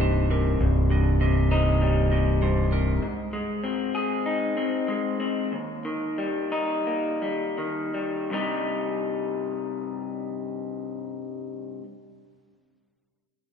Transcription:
0, 0, Header, 1, 4, 480
1, 0, Start_track
1, 0, Key_signature, -3, "minor"
1, 0, Tempo, 607287
1, 478, Time_signature, 4, 2, 24, 8
1, 3360, Tempo, 643087
1, 4800, Tempo, 696864
1, 5760, Tempo, 744417
1, 6240, Tempo, 762389
1, 9517, End_track
2, 0, Start_track
2, 0, Title_t, "Clean electric guitar"
2, 0, Program_c, 0, 27
2, 0, Note_on_c, 0, 75, 50
2, 7, Note_on_c, 0, 72, 54
2, 241, Note_off_c, 0, 72, 0
2, 244, Note_on_c, 0, 70, 50
2, 480, Note_off_c, 0, 70, 0
2, 721, Note_off_c, 0, 75, 0
2, 721, Note_on_c, 0, 75, 50
2, 947, Note_off_c, 0, 75, 0
2, 956, Note_on_c, 0, 75, 57
2, 1192, Note_off_c, 0, 75, 0
2, 1195, Note_on_c, 0, 72, 53
2, 1669, Note_off_c, 0, 72, 0
2, 1672, Note_on_c, 0, 75, 48
2, 1909, Note_off_c, 0, 75, 0
2, 1913, Note_on_c, 0, 72, 48
2, 2153, Note_off_c, 0, 72, 0
2, 2155, Note_on_c, 0, 70, 50
2, 2394, Note_off_c, 0, 70, 0
2, 9517, End_track
3, 0, Start_track
3, 0, Title_t, "Clean electric guitar"
3, 0, Program_c, 1, 27
3, 0, Note_on_c, 1, 48, 44
3, 0, Note_on_c, 1, 55, 45
3, 0, Note_on_c, 1, 63, 49
3, 2, Note_on_c, 1, 43, 48
3, 232, Note_off_c, 1, 48, 0
3, 242, Note_on_c, 1, 48, 45
3, 480, Note_on_c, 1, 36, 48
3, 706, Note_off_c, 1, 43, 0
3, 715, Note_on_c, 1, 43, 44
3, 718, Note_off_c, 1, 55, 0
3, 947, Note_off_c, 1, 48, 0
3, 956, Note_on_c, 1, 48, 46
3, 1194, Note_off_c, 1, 63, 0
3, 1197, Note_on_c, 1, 63, 46
3, 1436, Note_on_c, 1, 55, 44
3, 1665, Note_off_c, 1, 48, 0
3, 1675, Note_off_c, 1, 36, 0
3, 1675, Note_on_c, 1, 48, 43
3, 1903, Note_off_c, 1, 43, 0
3, 1912, Note_on_c, 1, 43, 48
3, 2142, Note_off_c, 1, 48, 0
3, 2152, Note_on_c, 1, 48, 41
3, 2391, Note_on_c, 1, 44, 50
3, 2392, Note_off_c, 1, 43, 0
3, 2392, Note_off_c, 1, 48, 0
3, 2394, Note_off_c, 1, 55, 0
3, 2633, Note_on_c, 1, 56, 41
3, 2874, Note_on_c, 1, 60, 44
3, 3117, Note_off_c, 1, 63, 0
3, 3120, Note_on_c, 1, 68, 45
3, 3366, Note_on_c, 1, 63, 40
3, 3587, Note_off_c, 1, 60, 0
3, 3592, Note_off_c, 1, 44, 0
3, 3596, Note_on_c, 1, 60, 39
3, 3823, Note_off_c, 1, 56, 0
3, 3832, Note_on_c, 1, 56, 42
3, 4058, Note_off_c, 1, 60, 0
3, 4067, Note_on_c, 1, 60, 39
3, 4307, Note_on_c, 1, 39, 43
3, 4308, Note_off_c, 1, 60, 0
3, 4309, Note_off_c, 1, 56, 0
3, 4309, Note_off_c, 1, 68, 0
3, 4553, Note_on_c, 1, 51, 39
3, 4801, Note_on_c, 1, 55, 40
3, 5033, Note_off_c, 1, 63, 0
3, 5033, Note_on_c, 1, 63, 41
3, 5274, Note_on_c, 1, 58, 42
3, 5507, Note_off_c, 1, 55, 0
3, 5513, Note_off_c, 1, 39, 0
3, 5515, Note_on_c, 1, 55, 37
3, 5756, Note_off_c, 1, 51, 0
3, 5764, Note_on_c, 1, 51, 40
3, 5990, Note_off_c, 1, 55, 0
3, 5998, Note_on_c, 1, 55, 35
3, 6229, Note_on_c, 1, 36, 51
3, 6239, Note_on_c, 1, 43, 53
3, 6240, Note_off_c, 1, 55, 0
3, 6240, Note_off_c, 1, 63, 0
3, 6241, Note_off_c, 1, 58, 0
3, 6242, Note_off_c, 1, 51, 0
3, 6245, Note_on_c, 1, 48, 52
3, 6249, Note_on_c, 1, 55, 58
3, 6255, Note_on_c, 1, 63, 53
3, 8433, Note_off_c, 1, 36, 0
3, 8443, Note_off_c, 1, 43, 0
3, 8448, Note_off_c, 1, 48, 0
3, 8452, Note_off_c, 1, 55, 0
3, 8458, Note_off_c, 1, 63, 0
3, 9517, End_track
4, 0, Start_track
4, 0, Title_t, "Fingered electric bass"
4, 0, Program_c, 2, 33
4, 0, Note_on_c, 2, 24, 55
4, 447, Note_off_c, 2, 24, 0
4, 479, Note_on_c, 2, 24, 51
4, 2362, Note_off_c, 2, 24, 0
4, 9517, End_track
0, 0, End_of_file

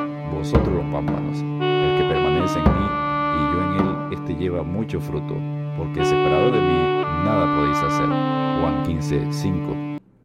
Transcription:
0, 0, Header, 1, 4, 480
1, 0, Start_track
1, 0, Key_signature, 2, "major"
1, 0, Tempo, 1054482
1, 249, Time_signature, 4, 2, 24, 8
1, 1209, Tempo, 1134216
1, 2169, Tempo, 1077199
1, 2649, Tempo, 1043478
1, 4479, End_track
2, 0, Start_track
2, 0, Title_t, "Cor anglais"
2, 0, Program_c, 0, 69
2, 731, Note_on_c, 0, 66, 80
2, 952, Note_off_c, 0, 66, 0
2, 974, Note_on_c, 0, 66, 79
2, 1090, Note_on_c, 0, 63, 70
2, 1097, Note_off_c, 0, 66, 0
2, 1215, Note_on_c, 0, 62, 78
2, 1221, Note_off_c, 0, 63, 0
2, 1935, Note_off_c, 0, 62, 0
2, 2643, Note_on_c, 0, 66, 85
2, 2872, Note_off_c, 0, 66, 0
2, 2885, Note_on_c, 0, 66, 73
2, 3124, Note_on_c, 0, 62, 82
2, 3131, Note_off_c, 0, 66, 0
2, 3619, Note_on_c, 0, 60, 76
2, 3626, Note_off_c, 0, 62, 0
2, 3979, Note_off_c, 0, 60, 0
2, 4479, End_track
3, 0, Start_track
3, 0, Title_t, "String section"
3, 0, Program_c, 1, 48
3, 0, Note_on_c, 1, 50, 45
3, 2161, Note_off_c, 1, 50, 0
3, 2167, Note_on_c, 1, 50, 49
3, 4479, Note_off_c, 1, 50, 0
3, 4479, End_track
4, 0, Start_track
4, 0, Title_t, "Frame drum"
4, 249, Note_on_c, 9, 64, 65
4, 294, Note_off_c, 9, 64, 0
4, 491, Note_on_c, 9, 64, 40
4, 536, Note_off_c, 9, 64, 0
4, 1210, Note_on_c, 9, 64, 60
4, 1252, Note_off_c, 9, 64, 0
4, 1689, Note_on_c, 9, 64, 43
4, 1731, Note_off_c, 9, 64, 0
4, 4479, End_track
0, 0, End_of_file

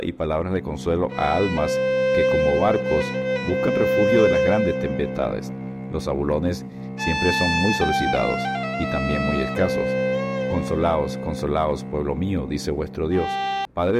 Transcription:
0, 0, Header, 1, 3, 480
1, 0, Start_track
1, 0, Tempo, 500000
1, 13105, End_track
2, 0, Start_track
2, 0, Title_t, "Kamancheh"
2, 0, Program_c, 0, 110
2, 1071, Note_on_c, 0, 71, 68
2, 1508, Note_on_c, 0, 72, 81
2, 1522, Note_off_c, 0, 71, 0
2, 2719, Note_off_c, 0, 72, 0
2, 2725, Note_on_c, 0, 72, 74
2, 2881, Note_on_c, 0, 71, 70
2, 2896, Note_off_c, 0, 72, 0
2, 3009, Note_on_c, 0, 72, 63
2, 3024, Note_off_c, 0, 71, 0
2, 3103, Note_off_c, 0, 72, 0
2, 3108, Note_on_c, 0, 72, 68
2, 3223, Note_on_c, 0, 71, 65
2, 3238, Note_off_c, 0, 72, 0
2, 3354, Note_on_c, 0, 72, 83
2, 3368, Note_off_c, 0, 71, 0
2, 5028, Note_off_c, 0, 72, 0
2, 6711, Note_on_c, 0, 81, 97
2, 7499, Note_on_c, 0, 79, 84
2, 7514, Note_off_c, 0, 81, 0
2, 7834, Note_on_c, 0, 77, 76
2, 7848, Note_off_c, 0, 79, 0
2, 8110, Note_on_c, 0, 79, 62
2, 8125, Note_off_c, 0, 77, 0
2, 8204, Note_on_c, 0, 77, 63
2, 8219, Note_off_c, 0, 79, 0
2, 8288, Note_on_c, 0, 76, 57
2, 8303, Note_off_c, 0, 77, 0
2, 8386, Note_on_c, 0, 77, 66
2, 8401, Note_off_c, 0, 76, 0
2, 8475, Note_on_c, 0, 76, 75
2, 8490, Note_off_c, 0, 77, 0
2, 9169, Note_off_c, 0, 76, 0
2, 9174, Note_on_c, 0, 72, 68
2, 9779, Note_off_c, 0, 72, 0
2, 9779, Note_on_c, 0, 73, 68
2, 9951, Note_off_c, 0, 73, 0
2, 9951, Note_on_c, 0, 72, 68
2, 10124, Note_off_c, 0, 72, 0
2, 10124, Note_on_c, 0, 73, 68
2, 10287, Note_off_c, 0, 73, 0
2, 10287, Note_on_c, 0, 72, 68
2, 10889, Note_off_c, 0, 72, 0
2, 12607, Note_on_c, 0, 67, 72
2, 13105, Note_off_c, 0, 67, 0
2, 13105, End_track
3, 0, Start_track
3, 0, Title_t, "Cello"
3, 0, Program_c, 1, 42
3, 363, Note_on_c, 1, 36, 52
3, 6472, Note_off_c, 1, 36, 0
3, 6478, Note_on_c, 1, 36, 53
3, 12669, Note_off_c, 1, 36, 0
3, 13105, End_track
0, 0, End_of_file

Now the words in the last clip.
y palabras de consuelo a almas que como barcos buscan refugio de las grandes tempestades. Los abulones siempre son muy solicitados y también muy escasos. Consolaos, consolaos, pueblo mío, dice vuestro Dios, Padre